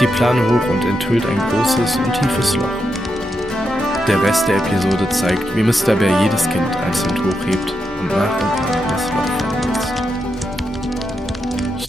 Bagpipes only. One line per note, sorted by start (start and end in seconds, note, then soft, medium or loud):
0.03 0.29 B4 medium
0.29 0.57 B4 medium
0.29 0.32 D5 medium
0.57 1.21 B4 medium
0.57 0.61 D5 medium
1.21 1.37 G3 medium
1.37 1.49 A3 medium
1.49 1.78 D4 medium
1.78 1.94 B3 medium
1.94 2.07 C4 medium
2.07 2.23 B3 medium
2.23 2.33 G3 medium
2.33 3.50 G3 medium
2.33 2.37 A3 medium
3.50 3.66 A3 medium
3.66 3.75 C4 medium
3.75 3.90 D4 medium
3.75 3.79 E4 medium
3.90 4.06 E4 medium
3.90 3.94 G4 medium
4.06 4.24 G4 medium
4.24 4.52 E4 medium
4.52 4.65 D4 medium
4.65 5.81 B3 medium
5.81 5.97 G3 medium
5.97 6.10 A3 medium
6.10 6.22 D4 medium
6.22 6.38 C4 medium
6.22 6.25 E4 medium
6.38 6.54 B3 medium
6.54 6.64 C4 medium
6.64 6.82 B3 medium
6.64 6.68 D4 medium
6.82 6.91 G3 medium
6.91 6.95 A3 medium
6.95 8.06 G3 medium
8.06 8.10 A3 medium
8.10 8.26 G3 medium
8.26 8.39 A3 medium
8.39 8.51 D4 medium
8.51 8.63 C4 medium
8.51 8.55 E4 medium
8.63 8.67 D4 medium
8.67 8.78 B3 medium
8.78 8.82 D4 medium
8.82 8.92 A3 medium
8.92 8.96 D4 medium
8.96 9.11 B3 medium
9.11 9.24 D4 medium
9.24 9.35 B3 medium
9.35 9.40 D4 medium
9.40 9.52 A3 medium
9.52 9.67 B3 medium
9.67 9.77 A3 medium
9.77 10.07 B3 medium
9.77 9.80 D4 medium